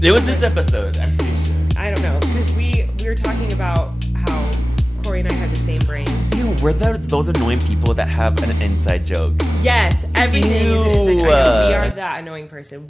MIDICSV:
0, 0, Header, 1, 3, 480
1, 0, Start_track
1, 0, Tempo, 512821
1, 637, Time_signature, 4, 2, 24, 8
1, 11149, End_track
2, 0, Start_track
2, 0, Title_t, "Analog synth bass"
2, 0, Program_c, 0, 38
2, 0, Note_on_c, 0, 39, 89
2, 2533, Note_off_c, 0, 39, 0
2, 2558, Note_on_c, 0, 34, 87
2, 6373, Note_off_c, 0, 34, 0
2, 6396, Note_on_c, 0, 39, 87
2, 10213, Note_off_c, 0, 39, 0
2, 10237, Note_on_c, 0, 34, 91
2, 11149, Note_off_c, 0, 34, 0
2, 11149, End_track
3, 0, Start_track
3, 0, Title_t, "Drums"
3, 158, Note_on_c, 9, 38, 117
3, 158, Note_on_c, 9, 42, 96
3, 252, Note_off_c, 9, 38, 0
3, 252, Note_off_c, 9, 42, 0
3, 398, Note_on_c, 9, 42, 67
3, 492, Note_off_c, 9, 42, 0
3, 637, Note_on_c, 9, 36, 123
3, 638, Note_on_c, 9, 42, 91
3, 731, Note_off_c, 9, 36, 0
3, 731, Note_off_c, 9, 42, 0
3, 878, Note_on_c, 9, 42, 69
3, 972, Note_off_c, 9, 42, 0
3, 1117, Note_on_c, 9, 38, 116
3, 1117, Note_on_c, 9, 42, 91
3, 1211, Note_off_c, 9, 38, 0
3, 1211, Note_off_c, 9, 42, 0
3, 1357, Note_on_c, 9, 42, 68
3, 1451, Note_off_c, 9, 42, 0
3, 1597, Note_on_c, 9, 36, 122
3, 1598, Note_on_c, 9, 42, 92
3, 1691, Note_off_c, 9, 36, 0
3, 1691, Note_off_c, 9, 42, 0
3, 1837, Note_on_c, 9, 38, 64
3, 1837, Note_on_c, 9, 42, 69
3, 1931, Note_off_c, 9, 38, 0
3, 1931, Note_off_c, 9, 42, 0
3, 2078, Note_on_c, 9, 38, 123
3, 2078, Note_on_c, 9, 42, 100
3, 2171, Note_off_c, 9, 38, 0
3, 2171, Note_off_c, 9, 42, 0
3, 2318, Note_on_c, 9, 42, 65
3, 2411, Note_off_c, 9, 42, 0
3, 2558, Note_on_c, 9, 36, 121
3, 2558, Note_on_c, 9, 42, 85
3, 2651, Note_off_c, 9, 36, 0
3, 2651, Note_off_c, 9, 42, 0
3, 2798, Note_on_c, 9, 42, 64
3, 2891, Note_off_c, 9, 42, 0
3, 3037, Note_on_c, 9, 38, 121
3, 3037, Note_on_c, 9, 42, 95
3, 3131, Note_off_c, 9, 38, 0
3, 3131, Note_off_c, 9, 42, 0
3, 3278, Note_on_c, 9, 42, 68
3, 3371, Note_off_c, 9, 42, 0
3, 3518, Note_on_c, 9, 36, 122
3, 3518, Note_on_c, 9, 42, 96
3, 3611, Note_off_c, 9, 36, 0
3, 3611, Note_off_c, 9, 42, 0
3, 3759, Note_on_c, 9, 42, 69
3, 3852, Note_off_c, 9, 42, 0
3, 3998, Note_on_c, 9, 38, 125
3, 3998, Note_on_c, 9, 42, 96
3, 4092, Note_off_c, 9, 38, 0
3, 4092, Note_off_c, 9, 42, 0
3, 4237, Note_on_c, 9, 42, 67
3, 4331, Note_off_c, 9, 42, 0
3, 4477, Note_on_c, 9, 36, 114
3, 4477, Note_on_c, 9, 42, 81
3, 4570, Note_off_c, 9, 42, 0
3, 4571, Note_off_c, 9, 36, 0
3, 4717, Note_on_c, 9, 42, 62
3, 4811, Note_off_c, 9, 42, 0
3, 4957, Note_on_c, 9, 38, 115
3, 4957, Note_on_c, 9, 42, 86
3, 5050, Note_off_c, 9, 38, 0
3, 5050, Note_off_c, 9, 42, 0
3, 5196, Note_on_c, 9, 42, 67
3, 5290, Note_off_c, 9, 42, 0
3, 5436, Note_on_c, 9, 42, 89
3, 5437, Note_on_c, 9, 36, 125
3, 5530, Note_off_c, 9, 36, 0
3, 5530, Note_off_c, 9, 42, 0
3, 5677, Note_on_c, 9, 38, 63
3, 5677, Note_on_c, 9, 42, 66
3, 5770, Note_off_c, 9, 38, 0
3, 5770, Note_off_c, 9, 42, 0
3, 5917, Note_on_c, 9, 38, 125
3, 5917, Note_on_c, 9, 42, 88
3, 6010, Note_off_c, 9, 38, 0
3, 6010, Note_off_c, 9, 42, 0
3, 6157, Note_on_c, 9, 42, 65
3, 6251, Note_off_c, 9, 42, 0
3, 6397, Note_on_c, 9, 36, 116
3, 6398, Note_on_c, 9, 42, 85
3, 6490, Note_off_c, 9, 36, 0
3, 6491, Note_off_c, 9, 42, 0
3, 6638, Note_on_c, 9, 42, 62
3, 6732, Note_off_c, 9, 42, 0
3, 6878, Note_on_c, 9, 38, 112
3, 6878, Note_on_c, 9, 42, 86
3, 6971, Note_off_c, 9, 38, 0
3, 6971, Note_off_c, 9, 42, 0
3, 7118, Note_on_c, 9, 42, 61
3, 7211, Note_off_c, 9, 42, 0
3, 7357, Note_on_c, 9, 36, 112
3, 7357, Note_on_c, 9, 42, 86
3, 7451, Note_off_c, 9, 36, 0
3, 7451, Note_off_c, 9, 42, 0
3, 7598, Note_on_c, 9, 42, 61
3, 7692, Note_off_c, 9, 42, 0
3, 7838, Note_on_c, 9, 38, 119
3, 7838, Note_on_c, 9, 42, 86
3, 7932, Note_off_c, 9, 38, 0
3, 7932, Note_off_c, 9, 42, 0
3, 8078, Note_on_c, 9, 42, 60
3, 8171, Note_off_c, 9, 42, 0
3, 8317, Note_on_c, 9, 36, 111
3, 8318, Note_on_c, 9, 42, 82
3, 8411, Note_off_c, 9, 36, 0
3, 8411, Note_off_c, 9, 42, 0
3, 8558, Note_on_c, 9, 42, 60
3, 8651, Note_off_c, 9, 42, 0
3, 8798, Note_on_c, 9, 38, 117
3, 8798, Note_on_c, 9, 42, 88
3, 8892, Note_off_c, 9, 38, 0
3, 8892, Note_off_c, 9, 42, 0
3, 9038, Note_on_c, 9, 42, 63
3, 9131, Note_off_c, 9, 42, 0
3, 9277, Note_on_c, 9, 36, 110
3, 9277, Note_on_c, 9, 42, 85
3, 9371, Note_off_c, 9, 36, 0
3, 9371, Note_off_c, 9, 42, 0
3, 9518, Note_on_c, 9, 38, 59
3, 9518, Note_on_c, 9, 42, 63
3, 9611, Note_off_c, 9, 38, 0
3, 9611, Note_off_c, 9, 42, 0
3, 9758, Note_on_c, 9, 38, 110
3, 9758, Note_on_c, 9, 42, 87
3, 9851, Note_off_c, 9, 38, 0
3, 9851, Note_off_c, 9, 42, 0
3, 9998, Note_on_c, 9, 42, 61
3, 10091, Note_off_c, 9, 42, 0
3, 10237, Note_on_c, 9, 36, 115
3, 10238, Note_on_c, 9, 42, 85
3, 10331, Note_off_c, 9, 36, 0
3, 10331, Note_off_c, 9, 42, 0
3, 10477, Note_on_c, 9, 42, 67
3, 10571, Note_off_c, 9, 42, 0
3, 10718, Note_on_c, 9, 38, 104
3, 10718, Note_on_c, 9, 42, 87
3, 10811, Note_off_c, 9, 38, 0
3, 10811, Note_off_c, 9, 42, 0
3, 10957, Note_on_c, 9, 42, 65
3, 11051, Note_off_c, 9, 42, 0
3, 11149, End_track
0, 0, End_of_file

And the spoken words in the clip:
It was this episode, I'm pretty sure. I don't know. Because we, we were talking about how Corey and I have the same brain. Ew, we're the, those annoying people that have an inside joke. Yes, everything is an Ew. inside. I know, we are that annoying person.